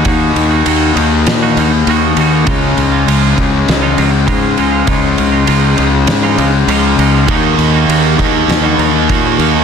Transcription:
<<
  \new Staff \with { instrumentName = "Clean electric guitar" } { \time 4/4 \key cis \mixolydian \tempo 4 = 100 <dis ais dis' fis'>8. <ais dis' fis'>16 <dis ais dis' fis'>4~ <dis ais dis' fis'>16 <ais dis' fis'>16 <dis ais dis' fis'>8 <dis ais dis' fis'>8 <dis ais dis' fis'>16 <ais dis' fis'>16 | <cis eis gis dis' eis'>8. <gis dis' eis'>16 <cis eis gis dis' eis'>4~ <cis eis gis dis' eis'>16 <gis dis' eis'>16 <eis gis dis' eis'>8 <cis eis gis dis' eis'>8 <eis gis dis' eis'>16 <gis dis' eis'>16 | <cis eis gis dis' eis'>8. <gis dis' eis'>16 <cis eis gis dis' eis'>4~ <cis eis gis dis' eis'>16 <gis dis' eis'>16 <eis gis dis' eis'>8 <cis eis gis dis' eis'>8 <eis gis dis' eis'>16 <gis dis' eis'>16 | <dis ais dis' fis'>8. <ais dis' fis'>16 <dis ais dis' fis'>4~ <dis ais dis' fis'>16 <ais dis' fis'>16 <dis ais dis' fis'>8 <dis ais dis' fis'>8 <dis ais dis' fis'>16 <ais dis' fis'>16 | }
  \new Staff \with { instrumentName = "Distorted electric guitar" } { \time 4/4 \key cis \mixolydian r1 | r1 | r1 | <dis ais dis'>4. <dis ais dis'>4. <dis ais dis'>4 | }
  \new Staff \with { instrumentName = "Distorted electric guitar" } { \time 4/4 \key cis \mixolydian <dis ais dis'>4. <dis ais dis'>2~ <dis ais dis'>8 | <cis gis cis'>4. <cis gis cis'>2~ <cis gis cis'>8 | <cis gis cis'>4. <cis gis cis'>2~ <cis gis cis'>8 | <dis ais dis'>4. <dis ais dis'>2~ <dis ais dis'>8 | }
  \new Staff \with { instrumentName = "Fingered electric bass" } { \clef bass \time 4/4 \key cis \mixolydian dis,8 dis,8 dis,8 dis,8 ais,8 dis,8 dis,8 dis,8 | cis,8 cis,8 cis,8 cis,8 cis,8 cis,8 gis,8 cis,8 | cis,8 cis,8 cis,8 cis,8 gis,8 cis,8 cis,8 cis,8 | dis,8 dis,8 dis,8 dis,8 dis,8 dis,8 ais,8 dis,8 | }
  \new DrumStaff \with { instrumentName = "Drums" } \drummode { \time 4/4 <bd cymr>8 cymr8 cymr8 cymr8 <cymr sn>8 cymr8 cymr8 cymr8 | <bd cymr>8 cymr8 cymr8 <bd cymr>8 <cymr sn>8 cymr8 <bd cymr>8 cymr8 | <bd cymr>8 cymr8 cymr8 cymr8 <cymr sn>8 cymr8 cymr8 cymr8 | <bd cymr>8 cymr8 cymr8 <bd cymr>8 <cymr sn>8 cymr8 <bd cymr>8 cymr8 | }
>>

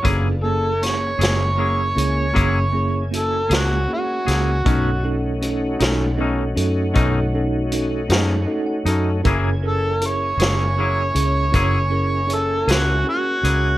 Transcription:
<<
  \new Staff \with { instrumentName = "Harmonica" } { \time 12/8 \key fis \mixolydian \tempo 4. = 52 r8 a'8 cis''2. a'8 fis'8 fis'4~ | fis'4 r1 r4 | r8 a'8 cis''2. a'8 fis'8 fis'4 | }
  \new Staff \with { instrumentName = "Tine electric piano" } { \time 12/8 \key fis \mixolydian << { r1. | r1 r4 dis''16 fis''16 a''8 | r1. | } \\ { <ais cis' e' gis'>8 <ais cis' e' gis'>8 <ais cis' e' gis'>8 <ais cis' e' gis'>8 <ais cis' e' gis'>8 <ais cis' e' gis'>8 <ais cis' e' gis'>8 <ais cis' e' gis'>8 <ais cis' e' fis'>8 <ais cis' e' gis'>8 <ais cis' e' gis'>8 <ais cis' e' gis'>8 | <cis' dis' fis' a'>8 <cis' dis' fis' a'>8 <cis' dis' fis' a'>8 <cis' dis' fis' a'>8 <cis' dis' fis' a'>8 <cis' dis' fis' a'>8 <cis' dis' fis' a'>8 <cis' dis' fis' a'>8 <cis' dis' fis' a'>8 <cis' dis' fis' gis'>8 <cis' dis' fis' a'>8 <cis' dis' fis' a'>8 | <cis' e' gis' ais'>8 <cis' e' gis' ais'>8 <cis' e' gis' ais'>8 <cis' e' gis' ais'>8 <cis' e' gis' cis''>8 <cis' e' gis' cis''>8 <cis' e' gis' ais'>8 <cis' e' gis' ais'>8 <cis' e' gis' cis''>8 <cis' e' gis' ais'>8 <cis' e' gis' ais'>8 <cis' e' gis' cis''>8 | } >> }
  \new Staff \with { instrumentName = "Tonewheel organ" } { \time 12/8 \key fis \mixolydian <b d' eis' a'>8 <ais cis' e' gis''>1~ <ais cis' e' gis''>4. | <a cis' dis' fis'>1. | <ais cis' e' gis''>1. | }
  \new Staff \with { instrumentName = "Clean electric guitar" } { \time 12/8 \key fis \mixolydian <fis ais e' gis'>8 r4 <ais e' gis'>8 <fis ais e' gis'>8 r8 <fis ais e' gis'>8 r4 <ais e' gis'>8 r8 <ais e' gis'>8 | <b, a cis' dis'>8 r4 <a cis' dis'>8 <b, a cis' dis'>8 r8 <b, a cis' dis'>8 r4 <a cis' dis'>8 r8 <a cis' dis'>8 | <fis ais e' gis'>8 r4 <ais e' gis'>8 <fis ais e' gis'>8 r8 <fis ais e' gis'>8 r4 <ais e' gis'>8 r8 <ais e' gis'>8 | }
  \new Staff \with { instrumentName = "Fingered electric bass" } { \clef bass \time 12/8 \key fis \mixolydian fis,,4. fis,,4 cis,8 fis,,4. cis,8 r8 cis,8 | b,,4. b,,4 fis,8 b,,4. fis,8 r8 fis,8 | fis,,4. fis,,4 cis,8 fis,,4. cis,8 r8 cis,8 | }
  \new DrumStaff \with { instrumentName = "Drums" } \drummode { \time 12/8 <hh bd>4 <hh sn>8 <hh sn>4 hh8 <hh bd>4 hh8 <hh sn>4 <hh sn>8 | <hh bd>4 hh8 <hh sn>4 hh8 <hh bd>4 hh8 <hh sn>4 hh8 | <hh bd>4 hh8 <hh sn>4 hh8 <hh bd>4 hh8 <hh sn>4 hh8 | }
>>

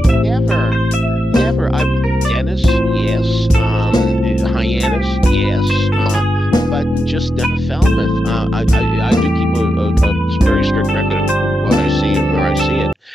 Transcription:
<<
  \new Staff \with { instrumentName = "Clean electric guitar" } { \time 6/8 \key a \minor \tempo 4. = 46 e''8 c''16 c''16 e''8 c''8 c''16 bes'16 d''8 | c''4 a'4. g'8 | b'8 c''16 a'16 aes'4. b'8 | c''4 a'8 g'4 b'8 |
c''8 a'16 a'16 c''8 a'8 a'16 g'16 a'8 | }
  \new Staff \with { instrumentName = "Tine electric piano" } { \time 6/8 \key a \minor <a c' e' g' c''>4 r8 <bes c' d' e' g' c''>4 r8 | <a c' e' f' c''>4 r8 <a c' e' f' c''>4 r8 | <g b d' f' b'>4 r8 <gis b d' e' b'>4 r8 | <g a c' e' a'>4 r8 <g a c' e' a'>4 r8 |
<g c' d' f' c''>4 r8 <g c' d' f' b'>4 r8 | }
  \new Staff \with { instrumentName = "Tine electric piano" } { \clef bass \time 6/8 \key a \minor a,4. c4. | a,4. r4. | g,4. e4. | a,4. r4. |
g,4. r4. | }
  \new Staff \with { instrumentName = "Tonewheel organ" } { \time 6/8 \key a \minor r2. | r2. | r2. | r2. |
<f g c' d' g'>2. | }
  \new Staff \with { instrumentName = "Fingered electric bass" } { \clef bass \time 6/8 \key a \minor a,,4. c,4. | a,,4. c,4. | g,,4. e,,4. | a,,4. e,4. |
g,,4. d,4. | }
  \new DrumStaff \with { instrumentName = "Drums" } \drummode { \time 6/8 <hh bd>8 hh8 hh8 <hh sn>8 hh8 hh8 | <hh bd>8 hh8 <hh bd>8 <hh sn>8 hh8 hh8 | <hh bd>8 hh8 hh8 <hh sn>8 hh8 hh8 | <hh bd>8 hh8 <hh bd sn>8 <hh sn>8 hh8 <hh bd>8 |
<hh bd>8 hh8 hh8 <hh sn>8 hh8 hh8 | }
>>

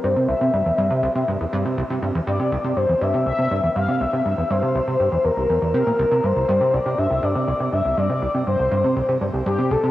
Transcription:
<<
  \new Staff \with { instrumentName = "Analog synth lead" } { \time 4/4 \key c \mixolydian \tempo 4 = 121 c''8 e''2. r8 | r8 d''4 c''8 e''8 e''4 f''8 | e''4 c''4. bes'4 bes'8~ | bes'8 c''4 d''8 e''8 d''4 e''8 |
d''4 c''4. r8 g'8 a'8 | }
  \new Staff \with { instrumentName = "Analog synth bass" } { \clef bass \time 4/4 \key c \mixolydian g,16 c16 c,16 c16 g,16 e,16 g,16 c16 c,16 c16 g,16 e,16 g,16 c16 c,16 c16 | g,16 e,16 g,16 c16 c,16 c16 g,16 e,16 g,16 c16 c,16 c16 g,16 e,16 g,16 c16 | c,16 c16 g,16 e,16 g,16 c16 c,16 c16 g,16 e,16 e,16 c,16 e,16 e,16 c16 bes,16 | c,16 c16 g,16 c,16 g,16 c16 c,16 c16 g,16 c,16 g,16 c16 c,16 c16 g,16 c,16 |
g,16 c16 c,16 c16 g,16 c,16 g,16 c16 c,16 c16 g,16 c,16 g,16 c16 c,16 c16 | }
>>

